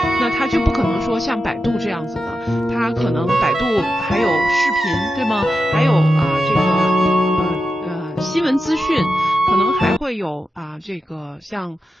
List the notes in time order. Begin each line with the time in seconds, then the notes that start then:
Already playing: A#3 F#4
0.03 F#2 E4
0.53 A#3
0.83 F#3 E4
1.64 C#3 A#3
2.16 A#4
2.47 A#2
2.97 B2
3.28 C#3 B4 C#5
3.54 E5
3.78 C#4
3.82 A5
4.10 G#3 F4 B5
4.87 A5
4.93 G#2 C#4
5.20 A5
5.42 B4
5.48 E5
5.72 D#3 C#5
6.22 C#3
6.54 B2 F#3 D#4 F#4 A4
7.06 D#4
7.38 F#3 F#4
8.17 F#3 D#4
8.65 A4
8.71 C#6
8.98 F#3
9.48 F#4
9.79 F#2 F#3 A#3 A5
9.83 E4 A#4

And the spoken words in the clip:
那它就不可能说像百度这样子的，它可能百度还有视频，对吗？还有啊这个一呃呃新闻资讯，可能还会有啊这个像。